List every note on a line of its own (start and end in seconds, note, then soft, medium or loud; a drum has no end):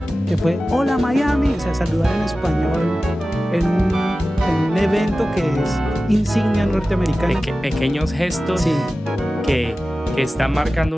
0.00 0.35 G3 soft
0.00 0.36 B3 medium
0.00 0.36 C4 medium
0.08 0.37 G2 loud
0.08 0.28 A2 medium
0.08 0.29 G3 medium
0.08 0.30 C4 medium
0.08 kick soft
0.08 hi-hat pedal medium
0.08 ride medium
0.12 0.30 E4 medium
0.27 snare medium
0.27 ride medium
0.38 0.67 F#2 medium
0.38 0.58 F#3 medium
0.38 0.95 G#3 medium
0.38 0.95 A3 medium
0.38 0.59 C#4 medium
0.38 0.95 E4 medium
0.38 0.59 E4 medium
0.38 kick soft
0.38 ride medium
0.42 0.60 A4 medium
0.60 0.69 F#5 medium
0.67 0.96 E2 loud
0.67 0.87 F#3 medium
0.67 0.88 C#4 medium
0.67 0.88 E4 medium
0.67 0.88 A4 medium
0.67 hi-hat pedal medium
0.72 0.88 G5 medium
0.86 0.94 F#5 medium
0.86 snare medium
0.97 1.25 D#2 medium
0.97 1.17 B2 medium
0.97 1.18 F#3 medium
0.97 1.43 A3 medium
0.97 1.18 A3 medium
0.97 1.43 C#4 medium
0.97 1.44 D#4 medium
0.97 snare medium
1.02 1.19 D#4 medium
1.15 1.23 F#3 loud
1.15 1.23 B3 loud
1.15 1.23 D#4 loud
1.15 1.23 A4 loud
1.15 snare medium
1.26 1.55 C#2 loud
1.26 1.45 B2 medium
1.26 1.46 F#3 medium
1.26 1.55 F#3 medium
1.26 1.46 A3 medium
1.26 1.54 A3 medium
1.26 1.54 B3 medium
1.26 1.54 D#4 medium
1.26 1.47 D#4 medium
1.26 1.54 F#4 medium
1.26 1.54 A4 medium
1.26 1.54 D#5 medium
1.26 snare medium
1.26 hi-hat pedal medium
1.45 1.53 D#3 loud
1.45 1.53 B3 medium
1.45 1.53 C#4 medium
1.45 1.53 A#4 loud
1.45 kick medium
1.45 crash medium
1.57 1.84 B1 medium
1.57 1.75 B2 soft
1.57 1.84 D#3 medium
1.57 1.76 D#3 medium
1.57 1.84 F#3 medium
1.57 1.76 A#3 medium
1.57 1.84 B3 medium
1.57 1.77 C#4 medium
1.57 1.84 F#4 medium
1.57 1.83 C#5 medium
1.57 1.84 D#5 medium
1.57 1.84 B5 medium
1.57 kick soft
1.86 2.13 G#1 medium
1.86 2.05 B2 medium
1.86 2.30 D#3 medium
1.86 2.05 D#3 medium
1.86 2.05 A#3 medium
1.86 2.30 B3 medium
1.86 2.29 C#4 medium
1.86 2.06 C#4 medium
1.86 2.30 A#4 loud
1.86 kick soft
1.86 hi-hat pedal medium
1.86 ride medium
2.04 2.32 A#2 medium
2.04 2.32 D#3 medium
2.04 2.32 G#3 medium
2.04 2.31 F#4 medium
2.04 2.31 C#5 loud
2.04 2.31 D#5 loud
2.04 2.31 G#5 loud
2.04 kick loud
2.04 crash loud
2.13 2.42 A#1 medium
2.13 2.34 B2 medium
2.13 2.34 D#3 medium
2.13 2.35 A#3 medium
2.18 2.35 C#4 medium
2.34 2.74 A#3 medium
2.34 2.74 D#4 medium
2.34 2.74 F#4 medium
2.34 2.74 A#4 medium
2.34 2.74 C#5 medium
2.34 2.74 F#5 loud
2.44 2.72 C#2 loud
2.44 2.63 B2 medium
2.44 2.63 D#3 medium
2.44 2.63 A#3 medium
2.44 2.64 C#4 medium
2.44 kick soft
2.44 hi-hat pedal medium
2.44 ride medium
2.62 2.72 A3 medium
2.62 2.72 C#4 medium
2.62 2.72 E4 medium
2.62 2.72 F#4 medium
2.62 2.72 G#4 medium
2.72 2.92 F#2 medium
2.72 3.02 F#2 medium
2.72 2.92 E3 medium
2.72 3.32 F#3 loud
2.72 3.02 A3 medium
2.72 2.93 A3 medium
2.72 3.02 C#4 medium
2.72 3.32 C#4 medium
2.72 3.03 C#4 medium
2.72 2.93 C#4 medium
2.72 3.03 E4 medium
2.72 3.32 E4 loud
2.72 3.02 F#4 medium
2.72 3.32 A4 loud
2.72 3.04 A4 medium
2.72 3.03 E5 loud
2.72 kick soft
2.72 ride medium
3.02 3.31 E2 medium
3.02 3.21 F#2 medium
3.02 3.22 E3 medium
3.02 3.11 E3 medium
3.02 3.11 A3 medium
3.02 3.19 A3 medium
3.02 3.22 A3 medium
3.02 3.11 C#4 medium
3.02 3.19 C#4 medium
3.02 3.23 C#4 medium
3.02 3.19 E4 medium
3.02 3.11 E4 medium
3.02 3.11 F#4 medium
3.02 3.19 F#4 medium
3.02 3.19 G#4 medium
3.02 3.11 C#5 loud
3.02 kick soft
3.02 hi-hat pedal medium
3.02 ride medium
3.19 3.59 G3 medium
3.19 3.58 A3 medium
3.19 3.59 A3 medium
3.19 3.58 D#4 medium
3.19 3.58 G4 medium
3.19 3.57 D5 loud
3.19 ride medium
3.32 3.60 B2 medium
3.32 3.51 B2 medium
3.32 3.52 G3 medium
3.32 3.52 A3 medium
3.32 3.53 D#4 medium
3.32 kick soft
3.32 ride medium
3.60 3.89 G2 loud
3.60 3.80 B2 medium
3.60 3.80 G3 medium
3.60 3.81 A3 medium
3.60 3.91 A3 medium
3.60 3.91 D#4 loud
3.60 3.91 D#4 medium
3.60 3.81 D#4 medium
3.60 3.91 G4 medium
3.60 3.90 A4 medium
3.60 3.91 D5 medium
3.60 3.90 G5 loud
3.60 kick soft
3.60 hi-hat pedal medium
3.60 ride medium
3.79 kick medium
3.79 ride medium
3.89 4.07 E2 medium
3.89 4.09 E3 soft
3.89 4.71 G3 loud
3.89 4.19 G3 loud
3.89 4.10 A3 medium
3.89 4.18 B3 loud
3.89 4.71 D4 loud
3.89 4.18 D4 loud
3.89 4.10 D4 medium
3.89 4.72 F#4 loud
3.89 4.11 G4 medium
3.89 4.71 A4 loud
3.89 4.18 B4 medium
3.89 4.18 F#5 medium
3.89 4.18 G5 loud
3.89 4.18 D6 loud
3.89 kick soft
3.89 ride medium
4.08 muted upright bass stroke soft
4.19 4.47 F#2 medium
4.19 4.39 E3 medium
4.19 4.39 A3 medium
4.19 4.36 B3 medium
4.19 4.36 D4 medium
4.19 4.39 D4 medium
4.19 4.36 F#4 medium
4.19 4.36 G4 medium
4.19 4.40 G4 medium
4.19 4.36 A4 medium
4.19 kick soft
4.19 hi-hat pedal medium
4.19 ride medium
4.37 4.65 D3 loud
4.37 4.65 G3 medium
4.37 4.65 B3 medium
4.37 4.66 G4 loud
4.37 4.66 D5 loud
4.37 4.66 F#5 loud
4.37 4.66 B5 loud
4.37 kick loud
4.37 crash loud
4.48 4.65 G2 medium
4.48 4.67 E3 medium
4.48 4.68 A3 medium
4.48 4.69 D4 medium
4.48 4.69 G4 medium
4.66 5.04 B2 medium
4.66 5.04 D3 medium
4.66 5.05 A3 loud
4.66 5.06 G4 loud
4.66 5.06 D5 loud
4.66 5.06 F#5 loud
4.66 5.06 A5 loud
4.66 muted upright bass stroke soft
4.77 4.95 E2 loud
4.77 4.98 E3 medium
4.77 4.98 A3 medium
4.77 4.98 D4 medium
4.77 4.99 G4 medium
4.77 kick soft
4.77 hi-hat pedal medium
4.77 ride medium
4.88 snare soft
4.95 5.06 C4 medium
4.95 5.06 D4 medium
4.95 5.06 F#4 medium
4.95 5.06 G#4 medium
4.95 5.06 A4 medium
4.95 muted upright bass stroke soft
4.95 snare medium
4.95 ride medium
5.07 5.17 D2 medium
5.07 5.37 A2 medium
5.07 5.37 C3 loud
5.07 5.26 D3 medium
5.07 5.27 G#3 soft
5.07 5.37 G#3 medium
5.07 5.27 C4 medium
5.07 5.37 F#4 loud
5.07 5.28 F#4 medium
5.07 5.38 C5 medium
5.07 5.38 D5 medium
5.07 5.38 G#5 loud
5.07 kick soft
5.07 ride medium
5.16 5.25 C2 medium
5.26 5.35 A1 medium
5.35 5.65 C2 medium
5.35 5.55 D3 medium
5.35 5.56 G#3 medium
5.35 5.56 C4 medium
5.35 5.55 C4 medium
5.35 5.56 E4 medium
5.35 5.56 F#4 medium
5.35 5.55 F#4 medium
5.35 5.55 A4 medium
5.35 5.55 E5 loud
5.35 kick soft
5.35 hi-hat pedal medium
5.35 ride medium
5.55 6.10 A3 medium
5.55 6.09 C4 medium
5.55 5.65 C4 medium
5.55 5.65 D4 medium
5.55 6.11 D4 medium
5.55 6.09 F#4 medium
5.55 5.65 F#4 medium
5.55 5.66 G#4 medium
5.55 5.66 A4 medium
5.55 6.11 A4 loud
5.55 6.10 C5 medium
5.55 6.11 F#5 loud
5.55 ride medium
5.64 5.94 B1 medium
5.64 5.84 D3 medium
5.64 5.85 G#3 medium
5.64 5.86 C4 medium
5.64 5.86 F#4 medium
5.64 kick soft
5.64 ride medium
5.84 5.92 F#3 medium
5.84 5.94 C4 medium
5.84 5.92 C4 medium
5.84 5.92 D4 medium
5.84 5.94 D4 medium
5.84 5.95 F#4 medium
5.84 5.92 G#4 medium
5.84 5.95 G#4 medium
5.84 5.95 A4 medium
5.94 6.24 A1 loud
5.94 6.14 D3 medium
5.94 6.14 G#3 medium
5.94 6.15 C4 medium
5.94 6.15 F#4 medium
5.94 kick soft
5.94 hi-hat pedal medium
5.94 ride medium
6.14 snare soft
6.14 ride medium
6.25 6.53 G#1 medium
6.25 6.70 B2 medium
6.25 6.44 C#3 soft
6.25 6.44 E3 soft
6.25 6.70 E3 loud
6.25 6.70 G#3 medium
6.25 6.45 B3 medium
6.25 6.45 D#4 medium
6.25 6.69 E4 medium
6.25 6.69 B4 medium
6.25 6.69 D#5 medium
6.25 6.69 G#5 loud
6.25 kick soft
6.25 ride medium
6.54 6.83 F#1 medium
6.54 6.73 C#3 medium
6.54 6.73 E3 medium
6.54 6.98 E3 loud
6.54 6.74 B3 medium
6.54 6.98 C#4 medium
6.54 6.71 C#4 medium
6.54 6.98 D#4 loud
6.54 6.71 D#4 medium
6.54 6.74 D#4 medium
6.54 6.71 E4 medium
6.54 6.71 G#4 medium
6.54 6.98 B4 loud
6.54 6.71 B4 medium
6.54 kick soft
6.54 hi-hat pedal medium
6.54 ride medium
6.73 ride medium
6.78 6.83 A#5 medium
6.83 7.12 G#1 medium
6.83 7.02 C#3 medium
6.83 7.03 E3 medium
6.83 7.03 B3 medium
6.83 7.04 D#4 medium
6.83 7.14 G#4 medium
6.83 7.14 D#5 medium
6.83 7.14 E5 medium
6.83 7.14 B5 medium
6.83 kick soft
6.83 ride medium
6.87 7.14 E3 medium
6.87 7.14 G#3 medium
6.87 7.14 B3 medium
7.12 7.41 A#1 loud
7.12 7.31 C#3 medium
7.12 7.32 E3 medium
7.12 7.32 B3 medium
7.12 7.31 B3 medium
7.12 7.33 D#4 medium
7.12 7.31 B5 loud
7.12 kick soft
7.12 hi-hat pedal medium
7.12 ride medium
7.16 7.32 E3 medium
7.16 7.31 G#3 medium
7.16 7.31 G#4 medium
7.16 7.31 D#5 medium
7.16 7.31 E5 medium
7.31 7.38 A#3 medium
7.31 7.39 F#4 medium
7.31 7.38 B4 medium
7.31 7.38 D#5 medium
7.31 7.38 A#5 medium
7.31 snare soft
7.31 ride medium
7.42 7.59 C2 medium
7.42 7.61 C3 soft
7.42 7.62 E3 medium
7.42 7.60 A3 medium
7.42 7.62 A#3 medium
7.42 7.63 D4 medium
7.42 7.61 F#4 medium
7.42 7.61 A#4 medium
7.42 7.61 D5 medium
7.42 kick soft
7.42 ride medium
7.47 7.61 A5 medium
7.60 muted upright bass stroke soft
7.70 7.88 A#1 medium
7.70 7.90 C3 medium
7.70 8.14 E3 loud
7.70 7.91 E3 medium
7.70 7.91 A#3 medium
7.70 8.15 C4 medium
7.70 7.88 C4 medium
7.70 8.15 D4 medium
7.70 7.88 D4 medium
7.70 7.92 D4 medium
7.70 7.88 E4 medium
7.70 7.88 G4 medium
7.70 8.15 A#4 loud
7.70 7.88 A#4 medium
7.70 kick soft
7.70 hi-hat pedal medium
7.70 ride medium
7.89 muted upright bass stroke soft
7.89 ride medium
7.99 8.29 D2 loud
7.99 8.19 C3 medium
7.99 8.19 E3 medium
7.99 8.20 A#3 medium
7.99 8.21 D4 medium
7.99 kick soft
7.99 ride medium
8.30 8.58 E2 loud
8.30 8.49 C3 medium
8.30 8.49 E3 medium
8.30 8.57 G3 medium
8.30 8.50 A#3 medium
8.30 8.58 A#3 medium
8.30 8.58 D4 medium
8.30 8.50 D4 medium
8.30 8.58 E4 medium
8.30 8.58 G4 medium
8.30 8.58 A#4 medium
8.30 8.58 E5 medium
8.30 kick soft
8.30 hi-hat pedal medium
8.30 ride medium
8.48 ride medium
8.58 8.78 B2 medium
8.58 8.88 B2 medium
8.58 8.88 D#3 loud
8.58 8.79 D#3 medium
8.58 8.88 F#3 loud
8.58 8.79 A#3 medium
8.58 8.88 B3 loud
8.58 8.88 F#4 medium
8.58 8.88 C#5 medium
8.58 8.88 D#5 medium
8.58 8.88 B5 loud
8.58 kick soft
8.58 ride medium
8.62 8.80 C#4 medium
8.88 9.17 G#2 medium
8.88 9.08 B2 medium
8.88 9.08 D#3 medium
8.88 9.08 A#3 medium
8.88 9.09 C#4 medium
8.88 kick soft
8.88 hi-hat pedal medium
8.88 ride medium
9.05 9.16 G#3 loud
9.05 9.34 B3 medium
9.05 9.34 C#4 medium
9.05 9.34 D#4 medium
9.05 9.16 E4 loud
9.05 9.34 F#4 medium
9.05 9.15 A#4 medium
9.05 9.34 A#4 medium
9.05 9.15 C#5 medium
9.05 9.16 G#5 loud
9.05 ride medium
9.16 9.46 F#2 medium
9.16 9.36 B2 soft
9.16 9.37 D#3 medium
9.16 9.44 A#3 medium
9.16 9.38 A#3 medium
9.16 9.38 C#4 medium
9.16 9.44 D#4 medium
9.16 9.44 F#4 medium
9.16 9.42 A#4 medium
9.16 9.44 C#5 medium
9.16 9.44 F#5 loud
9.16 kick soft
9.16 ride medium
9.36 9.46 B3 medium
9.36 9.46 C#4 medium
9.36 9.46 D#4 medium
9.36 9.46 F#4 medium
9.36 9.47 A#4 medium
9.43 9.66 B2 medium
9.43 9.54 F#3 medium
9.43 9.54 A#3 medium
9.43 9.52 C#4 medium
9.43 9.54 D#4 medium
9.43 9.53 F#4 medium
9.43 9.52 A#4 medium
9.43 9.52 D#5 medium
9.47 9.75 E2 loud
9.47 9.67 D#3 medium
9.47 9.67 A#3 medium
9.47 9.67 C#4 medium
9.47 kick soft
9.47 hi-hat pedal medium
9.47 ride medium
9.62 9.73 D#3 loud
9.62 10.60 F#3 medium
9.62 10.59 A#3 medium
9.62 9.72 B3 loud
9.62 10.59 C#4 medium
9.62 9.73 C#4 medium
9.62 10.59 D#4 medium
9.62 10.59 F#4 medium
9.62 10.58 A#4 medium
9.62 9.73 A#4 loud
9.62 10.59 D#5 loud
9.77 10.05 D#2 medium
9.77 9.96 B2 medium
9.77 9.96 D#3 medium
9.77 9.97 A#3 medium
9.77 9.97 C#4 medium
9.77 kick soft
9.77 ride medium
10.05 10.23 C#2 medium
10.05 10.25 B2 medium
10.05 10.50 B2 medium
10.05 10.49 D#3 loud
10.05 10.26 D#3 medium
10.05 10.26 A#3 medium
10.05 10.22 B3 medium
10.05 10.22 C#4 medium
10.05 10.50 C#4 medium
10.05 10.26 C#4 medium
10.05 10.22 D#4 medium
10.05 10.22 F#4 medium
10.05 10.49 A#4 loud
10.05 10.22 A#4 medium
10.05 kick soft
10.05 hi-hat pedal medium
10.05 ride medium
10.24 muted upright bass stroke soft
10.24 ride medium
10.35 10.63 B1 medium
10.35 10.54 B2 medium
10.35 10.55 D#3 medium
10.35 10.55 A#3 medium
10.35 10.56 C#4 medium
10.54 10.62 D#3 loud
10.54 10.61 B3 medium
10.54 10.62 C#4 medium
10.54 10.62 D#4 loud
10.54 snare medium
10.65 10.90 A#1 loud
10.65 10.84 B2 medium
10.65 10.85 D#3 medium
10.65 10.85 A#3 medium
10.65 10.85 C#4 medium
10.65 snare medium
10.65 hi-hat pedal medium
10.83 floor tom medium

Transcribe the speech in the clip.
que fue, hola Miami, o sea, saludar en español en un, en un evento que es insignia norteamericana. Peque- pequeños gestos Sí, que, que están marcando